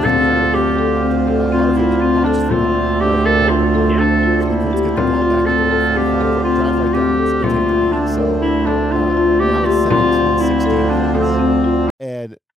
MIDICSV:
0, 0, Header, 1, 6, 480
1, 0, Start_track
1, 0, Key_signature, -1, "minor"
1, 0, Tempo, 493421
1, 44, Time_signature, 5, 2, 24, 8
1, 11578, End_track
2, 0, Start_track
2, 0, Title_t, "Clarinet"
2, 0, Program_c, 0, 71
2, 41, Note_on_c, 0, 69, 119
2, 525, Note_on_c, 0, 67, 100
2, 540, Note_off_c, 0, 69, 0
2, 1220, Note_off_c, 0, 67, 0
2, 1471, Note_on_c, 0, 65, 94
2, 1713, Note_on_c, 0, 64, 89
2, 1728, Note_off_c, 0, 65, 0
2, 1942, Note_on_c, 0, 65, 98
2, 1957, Note_off_c, 0, 64, 0
2, 2180, Note_on_c, 0, 62, 93
2, 2194, Note_off_c, 0, 65, 0
2, 2436, Note_on_c, 0, 65, 113
2, 2450, Note_off_c, 0, 62, 0
2, 2926, Note_on_c, 0, 67, 97
2, 2940, Note_off_c, 0, 65, 0
2, 3166, Note_on_c, 0, 69, 106
2, 3181, Note_off_c, 0, 67, 0
2, 3393, Note_on_c, 0, 65, 91
2, 3408, Note_off_c, 0, 69, 0
2, 3875, Note_on_c, 0, 69, 106
2, 3890, Note_off_c, 0, 65, 0
2, 4291, Note_on_c, 0, 65, 60
2, 4306, Note_off_c, 0, 69, 0
2, 4361, Note_on_c, 0, 64, 87
2, 4375, Note_off_c, 0, 65, 0
2, 4827, Note_on_c, 0, 65, 103
2, 4841, Note_off_c, 0, 64, 0
2, 5308, Note_on_c, 0, 69, 101
2, 5322, Note_off_c, 0, 65, 0
2, 5804, Note_on_c, 0, 67, 85
2, 5818, Note_off_c, 0, 69, 0
2, 6261, Note_off_c, 0, 67, 0
2, 6267, Note_on_c, 0, 65, 92
2, 6745, Note_on_c, 0, 67, 100
2, 6760, Note_off_c, 0, 65, 0
2, 7230, Note_on_c, 0, 65, 107
2, 7245, Note_off_c, 0, 67, 0
2, 7705, Note_on_c, 0, 62, 85
2, 7720, Note_off_c, 0, 65, 0
2, 7953, Note_off_c, 0, 62, 0
2, 8187, Note_on_c, 0, 64, 97
2, 8422, Note_on_c, 0, 62, 92
2, 8437, Note_off_c, 0, 64, 0
2, 8675, Note_on_c, 0, 65, 96
2, 8690, Note_off_c, 0, 62, 0
2, 9143, Note_on_c, 0, 67, 109
2, 9157, Note_off_c, 0, 65, 0
2, 9387, Note_on_c, 0, 65, 98
2, 9401, Note_off_c, 0, 67, 0
2, 9627, Note_off_c, 0, 65, 0
2, 9632, Note_on_c, 0, 65, 117
2, 10116, Note_on_c, 0, 64, 98
2, 10130, Note_off_c, 0, 65, 0
2, 10596, Note_on_c, 0, 62, 93
2, 10611, Note_off_c, 0, 64, 0
2, 10820, Note_off_c, 0, 62, 0
2, 10826, Note_on_c, 0, 60, 90
2, 11570, Note_off_c, 0, 60, 0
2, 11578, End_track
3, 0, Start_track
3, 0, Title_t, "Marimba"
3, 0, Program_c, 1, 12
3, 45, Note_on_c, 1, 60, 88
3, 211, Note_off_c, 1, 60, 0
3, 284, Note_on_c, 1, 65, 64
3, 450, Note_off_c, 1, 65, 0
3, 528, Note_on_c, 1, 60, 69
3, 693, Note_off_c, 1, 60, 0
3, 765, Note_on_c, 1, 69, 86
3, 931, Note_off_c, 1, 69, 0
3, 1002, Note_on_c, 1, 60, 74
3, 1169, Note_off_c, 1, 60, 0
3, 1249, Note_on_c, 1, 69, 82
3, 1413, Note_off_c, 1, 69, 0
3, 1482, Note_on_c, 1, 60, 90
3, 1649, Note_off_c, 1, 60, 0
3, 1725, Note_on_c, 1, 65, 83
3, 1891, Note_off_c, 1, 65, 0
3, 1966, Note_on_c, 1, 60, 87
3, 2131, Note_off_c, 1, 60, 0
3, 2201, Note_on_c, 1, 69, 80
3, 2368, Note_off_c, 1, 69, 0
3, 2450, Note_on_c, 1, 58, 85
3, 2613, Note_off_c, 1, 58, 0
3, 2686, Note_on_c, 1, 65, 65
3, 2851, Note_off_c, 1, 65, 0
3, 2925, Note_on_c, 1, 62, 67
3, 3090, Note_off_c, 1, 62, 0
3, 3158, Note_on_c, 1, 70, 74
3, 3326, Note_off_c, 1, 70, 0
3, 3402, Note_on_c, 1, 62, 75
3, 3568, Note_off_c, 1, 62, 0
3, 3646, Note_on_c, 1, 69, 80
3, 3811, Note_off_c, 1, 69, 0
3, 3878, Note_on_c, 1, 62, 87
3, 4046, Note_off_c, 1, 62, 0
3, 4117, Note_on_c, 1, 65, 83
3, 4285, Note_off_c, 1, 65, 0
3, 4354, Note_on_c, 1, 58, 81
3, 4523, Note_off_c, 1, 58, 0
3, 4601, Note_on_c, 1, 67, 83
3, 4768, Note_off_c, 1, 67, 0
3, 4838, Note_on_c, 1, 60, 87
3, 5005, Note_off_c, 1, 60, 0
3, 5077, Note_on_c, 1, 65, 79
3, 5245, Note_off_c, 1, 65, 0
3, 5318, Note_on_c, 1, 60, 67
3, 5485, Note_off_c, 1, 60, 0
3, 5556, Note_on_c, 1, 69, 85
3, 5724, Note_off_c, 1, 69, 0
3, 5794, Note_on_c, 1, 60, 69
3, 5963, Note_off_c, 1, 60, 0
3, 6036, Note_on_c, 1, 69, 78
3, 6205, Note_off_c, 1, 69, 0
3, 6276, Note_on_c, 1, 60, 86
3, 6444, Note_off_c, 1, 60, 0
3, 6513, Note_on_c, 1, 65, 75
3, 6683, Note_off_c, 1, 65, 0
3, 6752, Note_on_c, 1, 60, 75
3, 6921, Note_off_c, 1, 60, 0
3, 6987, Note_on_c, 1, 69, 76
3, 7158, Note_off_c, 1, 69, 0
3, 7237, Note_on_c, 1, 58, 81
3, 7405, Note_off_c, 1, 58, 0
3, 7479, Note_on_c, 1, 65, 71
3, 7646, Note_off_c, 1, 65, 0
3, 7717, Note_on_c, 1, 62, 86
3, 7885, Note_off_c, 1, 62, 0
3, 7954, Note_on_c, 1, 70, 79
3, 8123, Note_off_c, 1, 70, 0
3, 8197, Note_on_c, 1, 62, 78
3, 8365, Note_off_c, 1, 62, 0
3, 8433, Note_on_c, 1, 69, 78
3, 8602, Note_off_c, 1, 69, 0
3, 8678, Note_on_c, 1, 62, 81
3, 8845, Note_off_c, 1, 62, 0
3, 8921, Note_on_c, 1, 65, 90
3, 9087, Note_off_c, 1, 65, 0
3, 9158, Note_on_c, 1, 58, 84
3, 9326, Note_off_c, 1, 58, 0
3, 9399, Note_on_c, 1, 67, 85
3, 9566, Note_off_c, 1, 67, 0
3, 9635, Note_on_c, 1, 60, 87
3, 9803, Note_off_c, 1, 60, 0
3, 9877, Note_on_c, 1, 65, 67
3, 10045, Note_off_c, 1, 65, 0
3, 10120, Note_on_c, 1, 60, 80
3, 10287, Note_off_c, 1, 60, 0
3, 10366, Note_on_c, 1, 69, 89
3, 10531, Note_off_c, 1, 69, 0
3, 10604, Note_on_c, 1, 60, 75
3, 10769, Note_off_c, 1, 60, 0
3, 10846, Note_on_c, 1, 69, 88
3, 11011, Note_off_c, 1, 69, 0
3, 11081, Note_on_c, 1, 60, 91
3, 11248, Note_off_c, 1, 60, 0
3, 11326, Note_on_c, 1, 65, 83
3, 11491, Note_off_c, 1, 65, 0
3, 11578, End_track
4, 0, Start_track
4, 0, Title_t, "Harmonium"
4, 0, Program_c, 2, 20
4, 0, Note_on_c, 2, 50, 82
4, 0, Note_on_c, 2, 60, 87
4, 43, Note_on_c, 2, 65, 89
4, 2402, Note_off_c, 2, 50, 0
4, 2417, Note_off_c, 2, 65, 0
4, 2436, Note_on_c, 2, 57, 70
4, 2442, Note_on_c, 2, 50, 78
4, 4814, Note_off_c, 2, 57, 0
4, 4836, Note_on_c, 2, 65, 84
4, 7214, Note_off_c, 2, 65, 0
4, 7228, Note_on_c, 2, 57, 78
4, 9610, Note_off_c, 2, 57, 0
4, 9635, Note_on_c, 2, 53, 97
4, 11578, Note_off_c, 2, 50, 0
4, 11578, Note_off_c, 2, 53, 0
4, 11578, Note_off_c, 2, 60, 0
4, 11578, End_track
5, 0, Start_track
5, 0, Title_t, "Double bass"
5, 0, Program_c, 3, 43
5, 47, Note_on_c, 3, 38, 85
5, 2451, Note_off_c, 3, 38, 0
5, 2451, Note_on_c, 3, 38, 101
5, 4833, Note_off_c, 3, 38, 0
5, 4833, Note_on_c, 3, 38, 82
5, 7236, Note_off_c, 3, 38, 0
5, 7236, Note_on_c, 3, 38, 84
5, 9637, Note_off_c, 3, 38, 0
5, 9637, Note_on_c, 3, 38, 93
5, 11578, Note_off_c, 3, 38, 0
5, 11578, End_track
6, 0, Start_track
6, 0, Title_t, "Frame drum"
6, 47, Note_on_c, 9, 64, 60
6, 145, Note_off_c, 9, 64, 0
6, 1237, Note_on_c, 9, 64, 47
6, 1334, Note_off_c, 9, 64, 0
6, 2201, Note_on_c, 9, 64, 21
6, 2298, Note_off_c, 9, 64, 0
6, 2440, Note_on_c, 9, 64, 63
6, 2538, Note_off_c, 9, 64, 0
6, 3163, Note_on_c, 9, 64, 18
6, 3261, Note_off_c, 9, 64, 0
6, 3638, Note_on_c, 9, 64, 49
6, 3735, Note_off_c, 9, 64, 0
6, 4120, Note_on_c, 9, 64, 21
6, 4217, Note_off_c, 9, 64, 0
6, 4360, Note_on_c, 9, 64, 22
6, 4458, Note_off_c, 9, 64, 0
6, 4838, Note_on_c, 9, 64, 64
6, 4936, Note_off_c, 9, 64, 0
6, 6041, Note_on_c, 9, 64, 55
6, 6139, Note_off_c, 9, 64, 0
6, 6513, Note_on_c, 9, 64, 21
6, 6611, Note_off_c, 9, 64, 0
6, 6988, Note_on_c, 9, 64, 21
6, 7085, Note_off_c, 9, 64, 0
6, 7234, Note_on_c, 9, 64, 62
6, 7331, Note_off_c, 9, 64, 0
6, 8436, Note_on_c, 9, 64, 56
6, 8533, Note_off_c, 9, 64, 0
6, 8917, Note_on_c, 9, 64, 23
6, 9014, Note_off_c, 9, 64, 0
6, 9398, Note_on_c, 9, 64, 23
6, 9495, Note_off_c, 9, 64, 0
6, 9636, Note_on_c, 9, 64, 77
6, 9733, Note_off_c, 9, 64, 0
6, 10841, Note_on_c, 9, 64, 52
6, 10938, Note_off_c, 9, 64, 0
6, 11319, Note_on_c, 9, 64, 26
6, 11417, Note_off_c, 9, 64, 0
6, 11578, End_track
0, 0, End_of_file